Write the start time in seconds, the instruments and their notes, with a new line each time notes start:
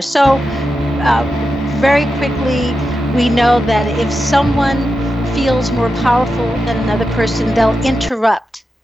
0.25 fingered electric bass D2, overdriven electric guitar D3 A3 D4 F4, clean electric guitar F3
0.52 fingered electric bass D2, overdriven electric guitar A3 D4 F4, clean electric guitar C4
0.78 fingered electric bass D2, overdriven electric guitar D3 A3 D4 F4, clean electric guitar F3
1.04 overdriven electric guitar A3 D4 F4, clean electric guitar C4
1.31 fingered electric bass D2, overdriven electric guitar D3 A3 D4 F4, clean electric guitar A4
1.57 fingered electric bass D2, overdriven electric guitar A3 D4 F4, clean electric guitar D4
1.83 overdriven electric guitar D3 A3 D4 F4, clean electric guitar A4
2.09 overdriven electric guitar A3 D4 F4, clean electric guitar D4
2.35 fingered electric bass D2, overdriven electric guitar D3 A3 D4, clean electric guitar F3
2.39 overdriven electric guitar F4
2.61 fingered electric bass D2, overdriven electric guitar A3 D4 F4, clean electric guitar C4
2.87 fingered electric bass D2, overdriven electric guitar D3 A3 D4, clean electric guitar F3
2.92 overdriven electric guitar F4
3.14 clean electric guitar C4, overdriven electric guitar D4 F4
3.18 overdriven electric guitar A3
3.40 fingered electric bass D2, overdriven electric guitar D3 A3 D4 F4, clean electric guitar A4
3.65 fingered electric bass D2, overdriven electric guitar A3 D4 F4, clean electric guitar D4
3.93 overdriven electric guitar D3 A3 D4 F4, clean electric guitar A4
4.18 overdriven electric guitar A3 D4 F4, clean electric guitar D4
4.44 fingered electric bass A#1, overdriven electric guitar A#2 D3 A#3 D4 F4, clean electric guitar F3
4.71 fingered electric bass A#1, clean electric guitar A#3, overdriven electric guitar A#3 D4 F4
4.97 fingered electric bass A#1, overdriven electric guitar D3 A#3 D4 F4, clean electric guitar F3
5.24 clean electric guitar A#3, overdriven electric guitar A#3 D4 F4
5.49 fingered electric bass A#1, overdriven electric guitar A#2 D3 A#3 D4 F4, clean electric guitar A4
5.75 fingered electric bass A#1, clean electric guitar D4, overdriven electric guitar D4 F4
5.80 overdriven electric guitar A#3
6.02 overdriven electric guitar A#2 D3 A#3 D4 F4, clean electric guitar A4
6.30 overdriven electric guitar A#3 D4 F4, clean electric guitar D4
6.55 fingered electric bass A#1, overdriven electric guitar A#2 D3 A#3 D4, clean electric guitar F3
6.59 overdriven electric guitar F4
6.81 fingered electric bass A#1, clean electric guitar A#3, overdriven electric guitar A#3 D4 F4
7.07 fingered electric bass A#1, overdriven electric guitar D3 A#3 D4 F4, clean electric guitar F3
7.34 clean electric guitar A#3, overdriven electric guitar A#3 D4 F4
7.59 fingered electric bass A#1, overdriven electric guitar A#2 D3 A#3, clean electric guitar A4
7.63 overdriven electric guitar D4 F4
7.87 fingered electric bass A#1, overdriven electric guitar A#3 D4 F4, clean electric guitar D4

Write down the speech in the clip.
So, uh, very quickly, we know that if someone feels more powerful than another person, they'll interrupt.